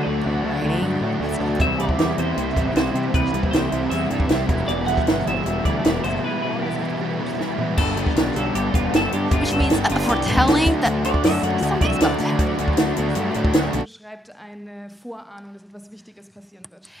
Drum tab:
CC |----------------|----------------|----------------|----------------|
HH |----------------|x-x-x-x-x-x-x-x-|x-x-x-x-x-x-x-x-|x-x-x-x-x-x-x-x-|
SD |----------------|----o-------o---|----o-------o---|----o-------o---|
FT |----------------|----------------|----------------|----------------|
BD |----------------|o--o------o-----|o--o-------o--o-|---o------o-----|

CC |----------------|x---------------|----------------|----------------|
HH |----------------|--x-x-x-x-x-x-x-|x-x-x-x-x-x-x-x-|x-x-x-x-x-x-x-x-|
SD |------------o---|----o-------o-o-|----o-------o---|----o-------o---|
FT |--------------o-|----------------|----------------|----------------|
BD |----------------|o--o------o-----|o--o-------o--o-|---o------o-----|

CC |----------------|
HH |x-x-x-x-x-x-x-x-|
SD |----o-------o---|
FT |----------------|
BD |o--o-------o----|